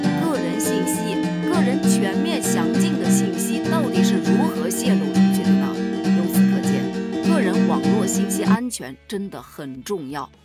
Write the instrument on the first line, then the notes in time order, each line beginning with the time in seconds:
steel-string acoustic guitar
0.03 G2 D3 F3 B3 D4 G4
0.22 F3 B3 D4 G4
0.34 F3 C4 D#4 A4
0.53 C4 D#4 A4
0.63 F3 C4 D#4 A4
0.83 C4 D#4 A4
0.93 F3 C4 D#4 A4
1.12 C4 D#4 A4
1.23 F3 C4 D#4 A4
1.43 C4 D#4 A4
1.53 C3 G3 A#3 E4 G4
1.72 A#3 E4 G4
1.83 C3 G3 A#3 E4 G4
2.02 A#3 E4 G4
2.12 G3 A#3 E4 G4
2.32 A#3 E4 G4
2.43 C3 G3 A#3 E4 G4
2.62 A#3 E4 G4
2.74 C3 G3 A#3 E4 G4
2.93 A#3 E4 G4
3.04 C3 G3 A#3 E4 G4
3.23 A#3 E4 G4
3.33 G3 A#3 E4 G4
3.53 A#3 E4 G4
3.64 C3 G3 A#3 E4 G4
3.83 A#3 E4 G4
3.94 C3 G3 A#3 E4 G4
4.13 A#3 E4 G4
4.25 C3 G3 A#3 E4 G4
4.43 A#3 E4 G4
4.54 G3 A#3 E4 G4
4.74 A#3 E4 G4
4.85 C3 G3 A#3 E4 G4
5.04 A#3 E4 G4
5.14 C3 G3 A#3 E4 G4
5.34 A#3 E4 G4
5.44 C3 G3 A#3 E4 G4
5.63 A#3 E4 G4
5.74 G3 A#3 E4 G4
5.93 A#3 E4 G4
6.04 C3 G3 A#3 E4 G4
6.23 A#3 E4 G4
6.34 C3 G3 A#3 E4 G4
6.52 A#3 E4 G4
6.63 C3 G3 A#3 E4 G4
6.83 A#3 E4 G4
6.93 G3 A#3 E4 G4
7.12 A#3 E4 G4
7.23 C3 G3 A#3 E4 G4
7.42 A#3 E4 G4
7.53 C3 G3 A#3 E4 G4
7.73 A#3 E4 G4
7.83 C3 G3 A#3 E4 G4
8.03 A#3 E4 G4
8.13 G3 A#3 E4 G4
8.33 A#3 E4 G4
8.45 C3 G3 A#3 E4 G4